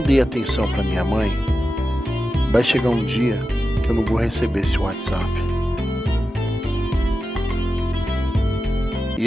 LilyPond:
<<
  \new Staff \with { instrumentName = "Electric slide guitar" } { \time 4/4 \key f \major \tempo 4 = 105 bes'8 a'8 g'4 e'4. f'8 | e'8 g'8 a'4 g'4 r8 f'8 | e'8 f'4. a'8 bes'8 a'8 f'8 | e'8 f'16 g'16 f'8. e'16 e'8 a'4 c''8 | }
  \new Staff \with { instrumentName = "Clean electric guitar" } { \time 4/4 \key f \major c8 d'8 bes8 e'8 bes8 e'8 d'8 e'8 | c8 d'8 bes8 e'8 bes8 e'8 d'8 e'8 | f8 c'8 a8 e'8 a8 e'8 c'8 d'16 e'16 | f8 c'8 a8 e'8 a8 e'8 c'8 e'8 | }
  \new Staff \with { instrumentName = "Tine electric piano" } { \time 4/4 \key f \major <bes d' e' g'>4. r4 <bes d' e' g'>4 r8 | <bes d' e' g'>4. r4 <bes d' e' bes'>4 r8 | <aes a c' g' e''>4. r4 <a c' e' g'>4 r8 | <a c' g' e''>4. r4 <a c' e' g'>4 r8 | }
  \new Staff \with { instrumentName = "Analog synth bass" } { \clef bass \time 4/4 \key f \major c,8 r16 c,4~ c,16 g,,8 d,8 c,8 bes,,8 | c,8 r16 c,4~ c,16 g,,8 d,8 c,8 d,8 | f,,8 r16 f,,4~ f,,16 c,8 bes,,8 a,,8 g,,8 | f,,8 r16 f,,4~ f,,16 c,8 g,,8 f,,8 c,8 | }
  \new DrumStaff \with { instrumentName = "Drums" } \drummode { \time 4/4 <hh bd>8 hh16 ss16 <hh ss>8 hh8 hh8 <hh bd>8 hh8 hh8 | <hh bd>8 hh16 ss16 <hh ss>8 hh8 hh8 <hh bd>8 <hh ss>8 hh8 | <hh bd>8 hh16 ss16 <hh ss>8 hh8 hh8 <hh bd>8 hh8 hh8 | <hh bd>8 hh16 ss16 <hh ss>8 hh8 hh8 <hh bd>8 hh8 hh8 | }
>>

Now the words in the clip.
dei atenção pra minha mãe, vai chegar um dia que eu não vou receber esse WhatsApp. E